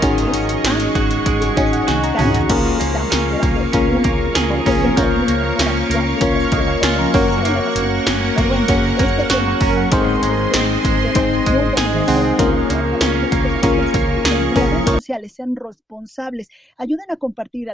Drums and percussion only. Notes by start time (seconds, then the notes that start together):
0.02 kick, closed hi-hat
0.18 closed hi-hat
0.34 closed hi-hat
0.49 closed hi-hat
0.64 snare, closed hi-hat, tambourine
0.80 closed hi-hat
0.95 kick, closed hi-hat
1.11 closed hi-hat
1.26 kick, closed hi-hat
1.42 closed hi-hat
1.57 kick, closed hi-hat
1.73 closed hi-hat
1.88 snare, closed hi-hat
2.04 closed hi-hat
2.19 mid tom, open hi-hat
2.34 closed hi-hat, floor tom
2.50 kick, closed hi-hat, crash
2.81 closed hi-hat
3.12 snare, closed hi-hat, tambourine
3.43 kick, closed hi-hat
3.73 kick, closed hi-hat
4.04 kick, closed hi-hat
4.35 snare, closed hi-hat, tambourine
4.66 kick, open hi-hat
4.97 kick, closed hi-hat
5.28 closed hi-hat
5.59 snare, closed hi-hat, tambourine
5.91 closed hi-hat
6.21 kick, closed hi-hat
6.52 kick, closed hi-hat
6.83 snare, closed hi-hat, tambourine
7.14 kick, open hi-hat
7.45 closed hi-hat
7.76 closed hi-hat
8.06 snare, closed hi-hat, tambourine
8.38 kick, closed hi-hat
8.68 kick, closed hi-hat
8.99 kick, closed hi-hat
9.30 snare, closed hi-hat, tambourine
9.61 kick, open hi-hat
9.92 kick, closed hi-hat
10.23 closed hi-hat
10.53 snare, closed hi-hat, tambourine
10.85 kick, closed hi-hat
11.15 kick, closed hi-hat
11.46 kick, closed hi-hat
11.77 snare, closed hi-hat, tambourine
12.08 open hi-hat
12.39 kick, closed hi-hat
12.70 closed hi-hat
13.01 snare, closed hi-hat, tambourine
13.32 kick, closed hi-hat
13.63 kick, closed hi-hat
13.94 kick, closed hi-hat
14.25 snare, closed hi-hat, tambourine
14.56 kick, open hi-hat
14.87 kick, closed hi-hat